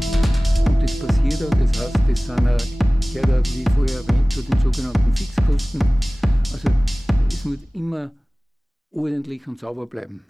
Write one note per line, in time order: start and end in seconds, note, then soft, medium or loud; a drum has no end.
0.00 4.14 E3 medium
0.00 4.13 E4 medium
0.00 closed hi-hat medium
0.00 open hi-hat loud
0.13 0.23 E1 medium
0.13 snare soft
0.13 closed hi-hat soft
0.23 kick loud
0.23 snare medium
0.23 closed hi-hat medium
0.34 snare soft
0.34 closed hi-hat medium
0.45 0.55 E1 loud
0.45 closed hi-hat medium
0.45 open hi-hat medium
0.56 0.66 E1 medium
0.56 closed hi-hat soft
0.66 kick loud
0.88 open hi-hat loud
1.09 kick loud
1.31 open hi-hat medium
1.52 kick loud
1.73 open hi-hat loud
1.95 kick loud
2.16 open hi-hat medium
2.38 kick loud
2.59 open hi-hat loud
2.81 kick loud
3.02 open hi-hat medium
3.23 kick loud
3.45 open hi-hat loud
3.66 kick loud
3.88 open hi-hat medium
4.09 kick loud
4.31 open hi-hat loud
4.52 kick loud
4.73 open hi-hat medium
4.95 kick loud
5.16 open hi-hat loud
5.38 kick loud
5.59 open hi-hat medium
5.81 kick loud
6.02 open hi-hat loud
6.23 kick loud
6.45 open hi-hat medium
6.66 kick loud
6.88 open hi-hat loud
7.09 kick loud
7.31 open hi-hat medium